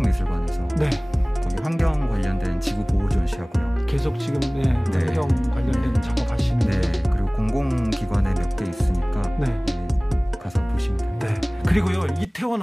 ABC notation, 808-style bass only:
X:1
M:4/4
L:1/16
Q:1/4=137
K:Fm
V:1 name="808-style bass" clef=bass
F,,,4- F,,, C,,2- C,,/2 F,,,2- F,,,/2 F,,,4 z2 | F,,,8- F,,,2 F,,,2 F,,,2 z2 | B,,,4- B,,, B,,2- B,,/2 B,,,2- B,,,/2 F,,6 | B,,,6 B,,,4 B,,2 B,,,4 |
F,,,4- F,,, C,,2- C,,/2 F,,,2- F,,,/2 F,,,4 z2 | F,,,8- F,,,2 F,,,2 F,,,2 z2 | B,,,4- B,,, B,,2- B,,/2 B,,,2- B,,,/2 F,,6 |]